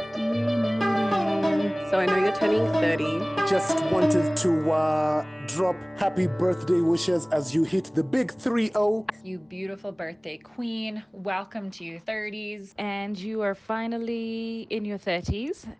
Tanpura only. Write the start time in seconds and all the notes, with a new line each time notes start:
Already playing: D2 A2 D3
0.34 A2
0.88 D3
1.45 D3
2.00 D2
2.55 A2
3.09 D3
3.64 D3
4.01 A2
4.55 D3
5.11 D3
5.66 D2
6.20 A2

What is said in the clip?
Dear Nadia. So I know you're turning 30. Just wanted to uh, drop happy birthday wishes as you hit the big 3 0. You beautiful birthday queen. Welcome to your 30s. And you are finally in your 30s.